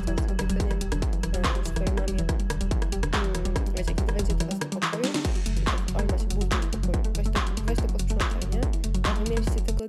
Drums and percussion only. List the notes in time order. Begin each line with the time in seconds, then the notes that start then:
0.07 closed hi-hat
0.18 kick, cross-stick, closed hi-hat
0.28 closed hi-hat
0.39 cross-stick, open hi-hat
0.50 closed hi-hat
0.60 kick, closed hi-hat
0.71 cross-stick, closed hi-hat
0.81 open hi-hat
0.92 cross-stick, closed hi-hat
1.02 kick, closed hi-hat
1.13 closed hi-hat
1.23 cross-stick, open hi-hat
1.34 closed hi-hat
1.44 kick, cross-stick, clap, closed hi-hat
1.55 closed hi-hat
1.66 open hi-hat
1.76 cross-stick, closed hi-hat
1.87 kick, closed hi-hat
1.97 cross-stick, closed hi-hat
2.08 open hi-hat
2.19 closed hi-hat
2.29 kick, cross-stick, closed hi-hat
2.40 closed hi-hat
2.50 cross-stick, open hi-hat
2.61 closed hi-hat
2.71 kick, closed hi-hat
2.82 cross-stick, closed hi-hat
2.92 open hi-hat
3.03 cross-stick, closed hi-hat
3.13 kick, clap, closed hi-hat
3.24 closed hi-hat
3.35 cross-stick, open hi-hat
3.45 closed hi-hat
3.56 kick, cross-stick, closed hi-hat
3.66 closed hi-hat
3.77 open hi-hat
3.88 cross-stick, closed hi-hat
3.98 kick, closed hi-hat
4.09 cross-stick, closed hi-hat
4.19 kick, open hi-hat
4.30 closed hi-hat
4.40 cross-stick, closed hi-hat
4.51 closed hi-hat
4.61 cross-stick, open hi-hat
4.72 closed hi-hat
4.82 clap, open hi-hat
4.93 cross-stick, closed hi-hat
5.04 snare, open hi-hat
5.14 snare, closed hi-hat
5.25 kick, closed hi-hat, crash
5.35 closed hi-hat
5.46 open hi-hat
5.57 closed hi-hat
5.67 kick, clap, closed hi-hat
5.78 closed hi-hat
5.88 open hi-hat
5.99 cross-stick, closed hi-hat
6.09 kick, closed hi-hat
6.20 closed hi-hat
6.30 open hi-hat
6.41 closed hi-hat
6.52 kick, clap, closed hi-hat
6.62 closed hi-hat
6.73 open hi-hat
6.83 closed hi-hat
6.94 kick, closed hi-hat
7.04 closed hi-hat
7.15 open hi-hat
7.26 closed hi-hat
7.36 kick, clap, closed hi-hat
7.47 closed hi-hat
7.57 open hi-hat
7.68 cross-stick, closed hi-hat
7.78 kick, closed hi-hat
7.89 closed hi-hat
7.99 open hi-hat
8.10 closed hi-hat
8.20 kick, clap, closed hi-hat
8.31 closed hi-hat
8.42 open hi-hat
8.52 closed hi-hat
8.63 kick, closed hi-hat
8.73 closed hi-hat
8.84 open hi-hat
8.95 closed hi-hat
9.05 kick, clap, closed hi-hat
9.16 closed hi-hat
9.26 open hi-hat
9.37 cross-stick, closed hi-hat
9.47 kick, closed hi-hat
9.58 closed hi-hat
9.68 open hi-hat